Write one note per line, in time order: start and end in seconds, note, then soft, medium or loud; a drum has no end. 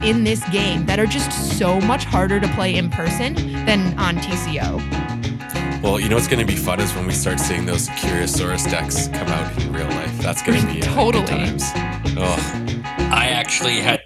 0.00 0.13 D#3 medium
0.00 0.15 F3 medium
0.00 0.15 B3 medium
0.00 0.15 C#4 medium
0.00 0.15 G#4 medium
0.11 0.37 A#2 medium
0.11 closed hi-hat soft
0.11 shekere soft
0.26 closed hi-hat medium
0.26 shekere medium
0.42 0.56 B3 soft
0.42 0.56 C#4 soft
0.42 0.57 G#4 medium
0.42 muted fingered electric bass stroke soft
0.42 shekere soft
0.56 0.83 C#2 medium
0.56 0.92 D#3 medium
0.56 0.77 F3 medium
0.56 0.75 F3 medium
0.56 0.92 G#3 medium
0.56 0.77 B3 medium
0.56 0.77 C#4 medium
0.56 0.92 C#4 medium
0.56 0.92 D#4 medium
0.56 0.77 G#4 medium
0.56 closed hi-hat soft
0.56 shekere medium
0.74 closed hi-hat medium
0.74 shekere soft
0.88 1.28 C#3 medium
0.88 1.06 D#3 medium
0.88 kick medium
0.88 closed hi-hat medium
0.88 shekere medium
1.04 1.18 B3 soft
1.04 1.19 C#4 soft
1.04 1.18 G#4 soft
1.04 kick medium
1.04 shekere soft
1.19 1.39 F3 medium
1.19 1.39 B3 medium
1.19 1.40 C#4 medium
1.19 1.39 G#4 medium
1.19 muted clean electric guitar stroke medium
1.19 kick medium
1.19 snare medium
1.19 closed hi-hat medium
1.19 shekere medium
1.35 1.74 C#2 medium
1.35 1.70 D#3 medium
1.35 1.70 C#4 medium
1.35 shekere soft
1.39 1.71 G#3 medium
1.39 1.71 F4 medium
1.50 1.68 D#3 medium
1.50 snare soft
1.50 closed hi-hat medium
1.50 shekere medium
1.67 1.81 B3 soft
1.67 1.81 C#4 soft
1.67 1.82 G#4 medium
1.67 shekere soft
1.81 2.14 G#1 medium
1.81 2.01 F3 medium
1.81 2.00 F3 medium
1.81 2.02 B3 medium
1.81 2.02 C#4 medium
1.81 2.02 G#4 medium
1.81 closed hi-hat medium
1.81 shekere medium
1.98 closed hi-hat soft
1.98 shekere soft
2.11 2.52 C#2 medium
2.11 2.31 C#3 medium
2.11 2.54 D#3 medium
2.11 2.54 G#3 medium
2.11 2.54 C#4 medium
2.11 kick medium
2.11 closed hi-hat medium
2.11 shekere medium
2.15 2.54 F4 medium
2.29 2.42 B3 medium
2.29 2.43 C#4 soft
2.29 2.43 G#4 medium
2.29 shekere soft
2.43 2.61 D#3 medium
2.43 2.63 F3 medium
2.43 2.63 B3 medium
2.43 2.64 C#4 medium
2.43 2.64 G#4 medium
2.43 snare medium
2.43 closed hi-hat soft
2.43 shekere medium
2.60 2.86 A#2 medium
2.60 closed hi-hat soft
2.60 shekere soft
2.74 2.92 C#3 medium
2.74 closed hi-hat medium
2.74 shekere medium
2.92 3.05 B3 soft
2.92 3.06 G#4 medium
2.92 muted fingered electric bass stroke soft
2.92 shekere soft
3.06 3.32 C#2 medium
3.06 3.40 D#3 medium
3.06 3.23 F3 medium
3.06 3.26 F3 medium
3.06 3.40 G#3 medium
3.06 3.26 C#4 medium
3.06 3.40 C#4 medium
3.06 3.40 F4 medium
3.06 3.26 G#4 medium
3.06 muted clean electric guitar stroke medium
3.06 kick medium
3.06 open hi-hat medium
3.06 shekere medium
3.23 closed hi-hat soft
3.23 shekere soft
3.37 3.77 C#3 medium
3.37 3.55 D#3 medium
3.37 kick medium
3.37 snare soft
3.37 closed hi-hat medium
3.37 shekere medium
3.54 3.67 B3 soft
3.54 3.68 C#4 soft
3.54 3.68 G#4 soft
3.54 kick medium
3.54 snare soft
3.54 shekere soft
3.68 3.85 F3 medium
3.68 3.88 F3 medium
3.68 3.88 B3 medium
3.68 3.88 C#4 medium
3.68 3.88 G#4 medium
3.68 kick medium
3.68 snare medium
3.68 closed hi-hat soft
3.68 shekere medium
3.85 4.22 C#2 medium
3.85 4.18 D#3 medium
3.85 4.18 G#3 medium
3.85 4.18 C#4 medium
3.85 4.18 F4 medium
3.85 closed hi-hat soft
3.85 shekere soft
4.00 4.17 D#3 medium
4.00 closed hi-hat medium
4.00 shekere medium
4.16 4.30 B3 soft
4.16 4.30 G#4 medium
4.16 snare medium
4.16 shekere soft
4.30 4.62 G#1 medium
4.30 4.50 F3 medium
4.30 4.48 F3 medium
4.30 4.50 B3 medium
4.30 4.50 C#4 medium
4.30 4.51 G#4 medium
4.30 open hi-hat medium
4.30 shekere medium
4.47 shekere soft
4.61 5.00 C#2 medium
4.61 4.80 C#3 medium
4.61 5.02 D#3 medium
4.61 5.02 G#3 medium
4.61 5.02 C#4 medium
4.61 5.02 F4 medium
4.61 kick medium
4.61 closed hi-hat medium
4.61 shekere medium
4.78 4.92 C#4 medium
4.78 4.92 G#4 medium
4.78 muted clean electric guitar stroke soft
4.78 shekere soft
4.92 5.11 D#3 medium
4.92 5.12 F3 soft
4.92 5.12 B3 medium
4.92 5.13 C#4 medium
4.92 5.13 G#4 medium
4.92 kick medium
4.92 snare medium
4.92 closed hi-hat soft
4.92 shekere medium
5.09 5.34 A#2 medium
5.09 closed hi-hat soft
5.09 shekere soft
5.23 5.42 C#3 medium
5.23 closed hi-hat medium
5.23 shekere medium
5.40 5.54 B3 soft
5.40 5.55 C#4 medium
5.40 muted clean electric guitar stroke medium
5.40 muted fingered electric bass stroke soft
5.40 shekere soft
5.53 5.79 C#2 medium
5.53 5.88 D#3 medium
5.53 5.74 F3 medium
5.53 5.73 F3 medium
5.53 5.88 G#3 medium
5.53 5.75 B3 medium
5.53 5.88 C#4 medium
5.53 5.75 C#4 medium
5.53 5.88 F4 medium
5.53 5.75 G#4 medium
5.53 closed hi-hat soft
5.53 shekere medium
5.71 closed hi-hat soft
5.71 shekere soft
5.85 6.24 C#3 medium
5.85 muted clean electric guitar stroke medium
5.85 kick medium
5.85 closed hi-hat medium
5.85 shekere medium
6.02 6.16 B3 soft
6.02 6.16 C#4 soft
6.02 6.16 G#4 medium
6.02 kick medium
6.02 shekere soft
6.16 6.36 F3 medium
6.16 6.34 F3 medium
6.16 6.37 C#4 medium
6.16 6.37 G#4 medium
6.16 muted clean electric guitar stroke medium
6.16 kick medium
6.16 snare medium
6.16 closed hi-hat medium
6.16 shekere medium
6.32 6.70 C#2 medium
6.32 6.66 D#3 medium
6.32 6.66 G#3 medium
6.32 6.66 C#4 medium
6.32 6.66 F4 medium
6.32 shekere soft
6.48 6.66 D#3 medium
6.48 closed hi-hat medium
6.48 shekere medium
6.64 6.77 B3 soft
6.64 muted clean electric guitar stroke medium
6.64 shekere soft
6.78 7.10 G#1 medium
6.78 6.96 F3 medium
6.78 6.98 F3 medium
6.78 6.98 B3 medium
6.78 6.98 C#4 medium
6.78 6.98 G#4 medium
6.78 closed hi-hat medium
6.78 shekere medium
6.96 closed hi-hat medium
6.96 shekere soft
7.08 7.49 C#2 medium
7.08 7.27 C#3 medium
7.08 7.49 D#3 medium
7.08 7.50 G#3 medium
7.08 7.50 C#4 medium
7.08 7.50 F4 medium
7.08 kick medium
7.08 closed hi-hat medium
7.08 shekere medium
7.26 7.39 B3 medium
7.26 7.40 C#4 medium
7.26 7.40 G#4 medium
7.26 shekere soft
7.40 7.58 D#3 medium
7.40 7.60 F3 medium
7.40 7.60 B3 medium
7.40 7.61 C#4 medium
7.40 7.61 G#4 medium
7.40 snare medium
7.40 closed hi-hat soft
7.40 shekere medium
7.57 7.82 A#2 medium
7.57 snare soft
7.57 closed hi-hat medium
7.57 shekere soft
7.72 7.90 C#3 medium
7.72 closed hi-hat medium
7.72 shekere medium
7.88 8.02 B3 soft
7.88 8.02 C#4 medium
7.88 8.02 G#4 medium
7.88 muted fingered electric bass stroke soft
7.92 shekere soft
8.02 8.28 C#2 medium
8.02 8.36 D#3 medium
8.02 8.22 F3 medium
8.02 8.21 F3 medium
8.02 8.36 G#3 medium
8.02 8.22 B3 medium
8.02 8.36 C#4 medium
8.02 8.23 C#4 medium
8.02 8.36 F4 medium
8.02 8.23 G#4 medium
8.02 kick medium
8.02 open hi-hat medium
8.06 shekere medium
8.21 snare soft
8.21 closed hi-hat medium
8.21 shekere soft
8.34 8.73 C#3 medium
8.34 8.52 D#3 medium
8.34 kick medium
8.34 closed hi-hat medium
8.34 shekere medium
8.50 8.63 B3 soft
8.50 8.64 C#4 soft
8.50 8.64 G#4 medium
8.50 kick medium
8.50 shekere soft
8.64 8.84 F3 medium
8.64 8.82 F3 medium
8.64 8.84 B3 medium
8.64 8.84 C#4 medium
8.64 8.85 G#4 medium
8.64 kick medium
8.64 snare medium
8.64 closed hi-hat medium
8.64 shekere medium
8.80 9.18 C#2 medium
8.80 9.14 D#3 medium
8.80 9.14 G#3 medium
8.80 9.14 C#4 medium
8.80 9.14 G#4 medium
8.80 closed hi-hat medium
8.80 shekere soft
8.96 9.13 D#3 medium
8.96 9.11 F5 medium
8.96 closed hi-hat medium
8.96 shekere medium
9.12 9.26 B3 soft
9.12 9.27 C#4 medium
9.12 9.27 G#4 medium
9.12 9.54 D#5 medium
9.12 snare medium
9.12 shekere soft
9.27 9.59 G#1 medium
9.27 9.46 F3 medium
9.27 9.44 F3 medium
9.27 9.47 B3 medium
9.27 9.47 C#4 medium
9.27 9.47 G#4 medium
9.27 open hi-hat medium
9.27 shekere medium
9.44 shekere soft
9.56 9.97 C#2 medium
9.56 9.75 B2 medium
9.56 9.97 D#3 medium
9.56 9.98 G#3 medium
9.56 9.98 C#4 medium
9.56 9.97 F4 medium
9.56 kick medium
9.56 closed hi-hat medium
9.56 shekere medium
9.74 9.88 B3 soft
9.74 9.89 C#4 medium
9.74 9.89 G#4 medium
9.74 shekere soft
9.88 10.06 D#3 medium
9.88 10.08 F3 medium
9.88 10.09 B3 medium
9.88 10.09 C#4 medium
9.88 10.09 G#4 medium
9.88 kick medium
9.88 snare medium
9.88 closed hi-hat soft
9.88 shekere medium
10.06 10.31 A#2 medium
10.06 closed hi-hat soft
10.06 shekere soft
10.20 10.37 C#3 medium
10.20 closed hi-hat medium
10.20 shekere medium
10.36 10.50 B3 soft
10.36 10.51 C#4 soft
10.36 10.51 G#4 medium
10.36 muted fingered electric bass stroke soft
10.36 shekere soft
10.49 10.76 C#2 medium
10.49 10.83 D#3 medium
10.49 10.69 F3 medium
10.49 10.71 F3 medium
10.49 10.83 G#3 medium
10.49 10.71 B3 medium
10.49 10.83 C#4 medium
10.49 10.71 C#4 medium
10.49 10.83 G#4 medium
10.49 10.71 G#4 medium
10.49 shekere medium
10.53 closed hi-hat soft
10.68 closed hi-hat soft
10.68 shekere soft
10.82 11.21 C#3 medium
10.82 10.99 D#3 medium
10.82 kick medium
10.82 closed hi-hat medium
10.82 shekere medium
10.99 11.13 B3 soft
10.99 11.13 C#4 soft
10.99 kick medium
10.99 snare soft
10.99 shekere soft
11.13 11.31 F3 medium
11.13 11.33 B3 medium
11.13 11.33 G#4 medium
11.13 muted clean electric guitar stroke medium
11.13 kick medium
11.13 snare medium
11.13 closed hi-hat soft
11.13 shekere medium
11.29 11.67 C#2 medium
11.29 11.62 D#3 medium
11.29 11.62 G#3 medium
11.29 11.62 C#4 medium
11.29 11.62 F4 medium
11.29 shekere soft
11.44 11.61 D#3 medium
11.44 closed hi-hat medium
11.44 shekere medium
11.61 11.74 B3 soft
11.61 11.75 C#4 medium
11.61 11.75 G#4 medium
11.61 shekere soft
11.75 12.06 G#1 medium
11.75 11.92 F3 medium
11.75 11.94 F3 medium
11.75 11.95 B3 medium
11.75 11.95 C#4 medium
11.75 11.95 G#4 medium
11.75 closed hi-hat medium
11.75 shekere medium
11.92 closed hi-hat soft
11.92 shekere soft
12.04 12.45 C#2 medium
12.04 12.23 C#3 medium
12.04 12.45 D#3 medium
12.04 12.45 G#3 medium
12.04 12.45 C#4 medium
12.04 12.46 G#4 medium
12.04 kick medium
12.04 closed hi-hat medium
12.04 shekere medium
12.22 12.36 B3 medium
12.22 12.36 C#4 medium
12.22 12.36 G#4 medium
12.22 shekere soft
12.37 12.55 D#3 medium
12.37 12.56 F3 medium
12.37 12.56 B3 medium
12.37 12.56 C#4 medium
12.37 12.57 G#4 medium
12.37 snare medium
12.37 closed hi-hat soft
12.37 shekere medium
12.53 12.79 A#2 medium
12.53 snare soft
12.53 closed hi-hat medium
12.53 shekere soft
12.67 12.85 C#3 medium
12.67 closed hi-hat medium
12.67 shekere medium
12.84 12.97 B3 medium
12.84 12.98 C#4 medium
12.84 12.99 G#4 medium
12.84 muted fingered electric bass stroke soft
12.84 shekere soft
12.98 13.24 C#2 medium
12.98 13.31 D#3 medium
12.98 13.18 F3 medium
12.98 13.17 F3 medium
12.98 13.32 G#3 medium
12.98 13.18 B3 medium
12.98 13.31 C#4 medium
12.98 13.19 C#4 medium
12.98 13.32 F4 medium
12.98 13.19 G#4 medium
12.98 kick medium
12.98 snare soft
12.98 open hi-hat medium
12.98 shekere medium
13.15 snare soft
13.15 closed hi-hat medium
13.15 shekere soft
13.30 13.48 D#3 medium
13.45 13.60 B3 soft
13.45 13.60 C#4 soft
13.45 13.60 G#4 medium
13.60 13.80 F3 medium
13.60 13.78 F3 medium
13.60 13.80 B3 medium
13.60 13.80 C#4 medium
13.60 13.81 G#4 medium
13.76 13.96 D#3 medium
13.76 13.96 G#3 medium
13.76 13.96 C#4 medium
13.76 13.96 F4 medium
13.92 13.96 D#3 medium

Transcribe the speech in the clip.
in this game that are just so much harder to play in person than on TCO. Well, you know what's going to be fun is when we start seeing those Curiosaurus decks come out in real life. That's going to be uh, Totally. times. Oh, I actually had